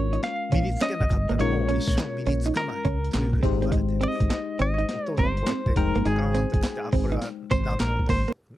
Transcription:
Already playing: fingered electric bass G#1, fm electric piano G#3 C#4 F4 A#4, clean electric guitar C#5
0.13 clean electric guitar D#4, closed hi-hat
0.23 clean electric guitar F5, snare, closed hi-hat
0.52 fingered electric bass A#1, clean electric guitar C#4, kick, closed hi-hat
0.72 closed hi-hat
0.81 clean electric guitar C#4 D#5, snare, clap, closed hi-hat
1.00 fingered electric bass G#1, kick
1.10 fingered electric bass G1, muted clean electric guitar stroke, kick, closed hi-hat
1.29 fingered electric bass G#1, clean electric guitar A#3, closed hi-hat
1.39 fingered electric bass A#1, fm electric piano G#3 C#4 F4 A#4, clean electric guitar D#4 C#5, closed hi-hat
1.69 clean electric guitar C#4, closed hi-hat
1.88 fingered electric bass A#1, muted clean electric guitar stroke, kick, closed hi-hat
1.97 muted clean electric guitar stroke, snare, clap, closed hi-hat
2.26 fingered electric bass A#1, clean electric guitar C#4, closed hi-hat
2.46 clean electric guitar D#4, closed hi-hat
2.56 clean electric guitar A#4, snare, closed hi-hat
2.85 fingered electric bass C#2, clean electric guitar C#4, kick, closed hi-hat
3.04 closed hi-hat
3.14 fingered electric bass A#1, muted clean electric guitar stroke, snare, clap, closed hi-hat
3.33 kick
3.43 fingered electric bass G#1, fm electric piano G#3 D#4 G4 C5, clean electric guitar C4, kick, closed hi-hat
3.62 clean electric guitar C4, closed hi-hat
3.72 clean electric guitar D#4, kick, closed hi-hat
4.01 clean electric guitar C4 D#5, closed hi-hat
4.20 fingered electric bass G#1, muted clean electric guitar stroke, kick, closed hi-hat
4.30 muted clean electric guitar stroke, snare, clap, closed hi-hat
4.59 fingered electric bass G#1, clean electric guitar C4 D#5, closed hi-hat
4.78 clean electric guitar D#4, closed hi-hat
4.89 snare, closed hi-hat
5.08 clean electric guitar C#5
5.17 fingered electric bass G1, clean electric guitar C4 C5, kick, closed hi-hat
5.37 closed hi-hat
5.47 clean electric guitar C4, snare, clap, closed hi-hat
5.66 fingered electric bass G#1, kick
5.76 fingered electric bass F1, fm electric piano G#3 D#4 C5 G5, clean electric guitar A#4, muted clean electric guitar stroke, kick, closed hi-hat
5.95 fingered electric bass G1, clean electric guitar A#3, closed hi-hat
6.05 fingered electric bass G#1, clean electric guitar D#4 G#4, closed hi-hat, tambourine
6.34 clean electric guitar C4, closed hi-hat, tambourine
6.54 fingered electric bass G1, muted clean electric guitar stroke, kick, closed hi-hat
6.63 muted clean electric guitar stroke, snare, clap, closed hi-hat, tambourine
6.92 fingered electric bass G#1, clean electric guitar C4, kick, open hi-hat
7.12 clean electric guitar D#4, closed hi-hat
7.22 snare, closed hi-hat, tambourine
7.51 fingered electric bass G#1, clean electric guitar C4 C5, kick, closed hi-hat, tambourine
7.70 closed hi-hat
7.80 fingered electric bass A#1, clean electric guitar A#4, muted clean electric guitar stroke, snare, clap, closed hi-hat, tambourine
7.99 kick
8.09 fingered electric bass G#1, clean electric guitar A#3 C5, kick, open hi-hat, tambourine
8.28 clean electric guitar A#3, closed hi-hat

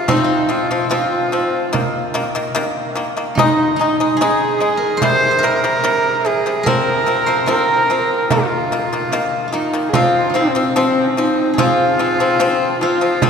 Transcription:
Already playing: horsehead fiddle F4, guzheng F4 G#4
0.08 pipa F3 C4, horsehead fiddle D#4, guzheng D#4, frame drum
0.17 guzheng F4
0.24 guzheng D#4
0.49 pipa F3 C4, horsehead fiddle F4
0.71 pipa F3 C4, frame drum
0.90 pipa F3 C4, guzheng F4, horsehead fiddle F4, frame drum
1.32 pipa F3 C4, frame drum
1.73 pipa D#3 A#3, frame drum
2.14 pipa D#3 A#3, frame drum
2.35 pipa D#3 A#3, frame drum
2.55 pipa D#3 A#3, frame drum
2.95 pipa D#3 A#3
3.17 pipa D#3 A#3
3.35 pipa G#3 D#4, guzheng D#4, horsehead fiddle D#4, frame drum
3.76 pipa G#3, guzheng D#4
3.81 pipa D#4, horsehead fiddle D#4
3.99 pipa G#3 D#4, frame drum
4.17 guzheng G#4
4.21 pipa G#3 D#4, horsehead fiddle G#4, frame drum
4.60 pipa G#3 D#4, frame drum
4.77 guzheng A#4
4.97 guzheng C5
5.02 pipa C3 G3, horsehead fiddle C5, frame drum
5.31 guzheng C5
5.39 guzheng A#4
5.43 pipa C3 G3, horsehead fiddle A#4
5.64 pipa C3 G3, frame drum
5.84 pipa C3 G3, frame drum
6.25 pipa C3 G3, horsehead fiddle G#4
6.46 pipa C3 G3
6.63 pipa F3 C4, guzheng A#4, horsehead fiddle A#4, frame drum
7.06 pipa F3 C4
7.26 pipa F3 C4, guzheng C5, frame drum
7.46 pipa F3 C4, guzheng A#4, horsehead fiddle A#4, frame drum
7.89 pipa F3 C4, frame drum
8.30 pipa D#3 A#3, horsehead fiddle F4, guzheng F4, frame drum
8.71 pipa D#3 A#3, frame drum
8.93 pipa D#3 A#3, frame drum
9.12 pipa D#3 A#3, frame drum
9.48 guzheng F4
9.53 pipa D#3 A#3, guzheng D#4, horsehead fiddle D#4
9.73 pipa D#3 A#3
9.88 horsehead fiddle G#4
9.93 pipa F3 C4, horsehead fiddle F4, guzheng F4, frame drum
10.30 guzheng D#4
10.34 pipa F3 C4, guzheng C4, horsehead fiddle C4
10.55 pipa F3 C4, frame drum
10.76 pipa F3 C4, horsehead fiddle C4, guzheng C4, frame drum
11.17 pipa F3 C4, horsehead fiddle D#4, frame drum
11.53 guzheng G#4
11.58 pipa F3 C4, guzheng F4, horsehead fiddle F4, frame drum
11.99 pipa F3 C4
12.18 pipa F3 C4, frame drum
12.40 pipa F3 C4, frame drum
12.80 pipa F3 C4, horsehead fiddle F4, guzheng F4
13.01 pipa F3 C4
13.22 pipa F3 C4, frame drum

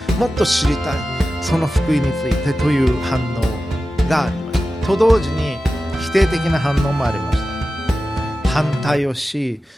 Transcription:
0.08 bass clarinet D2, twelve-string acoustic guitar E3 A3 C4 E4, five-string banjo A4, kick, snare, floor tom, tambourine
0.36 bass clarinet E2, twelve-string acoustic guitar A3 C4 E4, five-string banjo C5, fiddle G5, glockenspiel E6, floor tom
0.64 twelve-string acoustic guitar F2 C3 F3 A3 C4 F4, bass clarinet F2, five-string banjo F4, fiddle F5, glockenspiel C6, kick, floor tom
0.92 twelve-string acoustic guitar F3 A3 C4 F4, floor tom
1.07 bass clarinet C3
1.19 bass clarinet F2, twelve-string acoustic guitar F3 A3 C4 F4, five-string banjo A4, kick, snare, floor tom, tambourine
1.48 twelve-string acoustic guitar F3 A3 C4 F4, five-string banjo F4, fiddle D5, glockenspiel B5, floor tom
1.75 twelve-string acoustic guitar F2 C3 F3 A3 C4 F4, bass clarinet F3, five-string banjo A4, fiddle C5, glockenspiel A5, kick, floor tom
2.03 twelve-string acoustic guitar F3 A3 C4 F4, floor tom
2.30 bass clarinet F2, twelve-string acoustic guitar F3 A3 C4 F4, five-string banjo F4, kick, snare, floor tom, tambourine
2.59 twelve-string acoustic guitar F3 A3 C4 F4, five-string banjo A4, fiddle F5, glockenspiel C6, floor tom
2.87 twelve-string acoustic guitar F2 C3 F3 A3 C4 F4, bass clarinet F2, five-string banjo F4, kick, floor tom
3.15 twelve-string acoustic guitar F3 A3 C4 F4, floor tom
3.29 bass clarinet C3
3.42 bass clarinet F2, twelve-string acoustic guitar F3 A3 C4 F4, five-string banjo A4, kick, snare, floor tom, tambourine
3.71 twelve-string acoustic guitar F3 A3 C4 F4, five-string banjo F4, floor tom
3.98 twelve-string acoustic guitar F2 C3 F3 A3 C4 F4, bass clarinet F3, five-string banjo A4, kick, floor tom
4.26 twelve-string acoustic guitar F3 A3 C4 F4, floor tom
4.53 bass clarinet F2, twelve-string acoustic guitar F3 A3 C4 F4, five-string banjo F4, kick, snare, floor tom, tambourine
4.81 twelve-string acoustic guitar F3 A3 C4 F4, five-string banjo A4, fiddle E5, glockenspiel C6, floor tom
5.09 bass clarinet E2, twelve-string acoustic guitar E3 G3 C4 E4, five-string banjo E4, kick, floor tom
5.37 twelve-string acoustic guitar G3 C4 E4, floor tom
5.65 bass clarinet E2, twelve-string acoustic guitar E3 G3 C4 E4, five-string banjo G4, kick, snare, floor tom, tambourine
5.93 twelve-string acoustic guitar G3 C4 E4, five-string banjo E4, fiddle G5, glockenspiel E6, floor tom
6.20 twelve-string acoustic guitar E3 G3 C4 E4, bass clarinet E3, five-string banjo G4, kick, floor tom
6.48 twelve-string acoustic guitar G3 C4 E4, floor tom
6.76 bass clarinet E2, twelve-string acoustic guitar E3 G3 C4 E4, five-string banjo E4, fiddle A5, glockenspiel E6, kick, snare, floor tom, tambourine
7.04 bass clarinet A2, twelve-string acoustic guitar A3 C4 E4, five-string banjo A4, floor tom
7.32 twelve-string acoustic guitar A2 E3 A3 C4 E4, five-string banjo E4, fiddle G5, glockenspiel E6, kick, floor tom
7.60 twelve-string acoustic guitar A3 C4 E4, floor tom
7.75 bass clarinet E2
7.88 bass clarinet A2, twelve-string acoustic guitar E3 A3 C4 E4, five-string banjo A4, fiddle A5, kick, snare, floor tom, tambourine
8.16 twelve-string acoustic guitar A3 C4 E4, five-string banjo E4, floor tom
8.44 twelve-string acoustic guitar C3 E3 G3 C4 E4, bass clarinet C3, five-string banjo G4, fiddle E5, glockenspiel C6, kick, snare
8.72 bass clarinet B2, twelve-string acoustic guitar G3 C4 E4, high tom

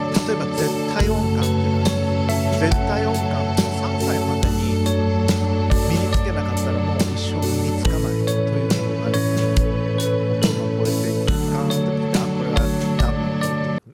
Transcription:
Already playing: string section F#3 D4 A4, nylon-string guitar D4 F#4 A4, tine electric piano C#5 D5
0.14 nylon-string guitar A3 D4 F#4 A4, snare, hi-hat pedal, open hi-hat, tambourine
0.57 nylon-string guitar D4 F#4 A4, hi-hat pedal, open hi-hat
0.99 tine electric piano F#2 C#3 A3 A4, string section F#3 C#4, nylon-string guitar F#3 C#4 F#4 A4, kick, hi-hat pedal, open hi-hat
1.42 tine electric piano B4, hi-hat pedal, open hi-hat
1.85 nylon-string guitar F#3 C#4 F#4 A4, tine electric piano C#5, snare, hi-hat pedal, open hi-hat, tambourine
2.28 nylon-string guitar C#4 F#4 A4, tine electric piano E5, hi-hat pedal, open hi-hat
2.51 snare
2.71 tine electric piano F#5, kick, hi-hat pedal, open hi-hat
3.14 hi-hat pedal, open hi-hat
3.57 nylon-string guitar F#3 C#4 F#4 A4, snare, hi-hat pedal, open hi-hat, tambourine
4.00 nylon-string guitar C#4 F#4 A4, hi-hat pedal, open hi-hat
4.43 tine electric piano F#2 F#3 A3 A4, nylon-string guitar F#3 D4 F#4 A4, string section F#3 D4, kick, hi-hat pedal, open hi-hat
4.86 tine electric piano C#5, hi-hat pedal, open hi-hat
5.28 nylon-string guitar F#3 D4 F#4 A4, snare, hi-hat pedal, open hi-hat, tambourine
5.70 nylon-string guitar D4 F#4 A4, tine electric piano D5, kick, hi-hat pedal, open hi-hat
5.94 snare
6.13 tine electric piano D5, kick, hi-hat pedal, open hi-hat
6.57 hi-hat pedal, open hi-hat
7.00 nylon-string guitar F#3 D4 F#4 A4, snare, hi-hat pedal, open hi-hat, tambourine
7.42 nylon-string guitar D4 F#4 A4, hi-hat pedal, open hi-hat
7.85 tine electric piano A2 E3 C#4 A4, nylon-string guitar A3 C#4 E4 B4, string section A3 C#4 B4, kick, hi-hat pedal, open hi-hat
8.27 tine electric piano C#5, hi-hat pedal, open hi-hat
8.70 nylon-string guitar A3 C#4 E4 B4, snare, hi-hat pedal, open hi-hat, tambourine
9.14 tine electric piano A2 E3 C#4 C#5, nylon-string guitar C#4 E4 B4, hi-hat pedal, open hi-hat
9.36 snare
9.56 kick, hi-hat pedal, open hi-hat
9.98 tine electric piano B4, hi-hat pedal, open hi-hat
10.42 nylon-string guitar A3 C#4 E4 B4, tine electric piano A4, snare, hi-hat pedal, open hi-hat, tambourine
10.85 nylon-string guitar C#4 E4 B4, hi-hat pedal, open hi-hat
11.27 tine electric piano D3 F#3 A3 A4, nylon-string guitar D3 F#3 A3 D4 F#4, string section F#3 D4 A4, kick, hi-hat pedal, open hi-hat
11.70 tine electric piano C#5, hi-hat pedal, open hi-hat
12.14 nylon-string guitar F#3 A3 D4 F#4, snare, hi-hat pedal, open hi-hat, tambourine
12.56 tine electric piano D3 F#3 A3 C#5, nylon-string guitar A3 D4 F#4, kick, hi-hat pedal, open hi-hat
12.80 snare
12.99 tine electric piano D5, kick, hi-hat pedal, open hi-hat
13.41 tine electric piano D5, hi-hat pedal, open hi-hat

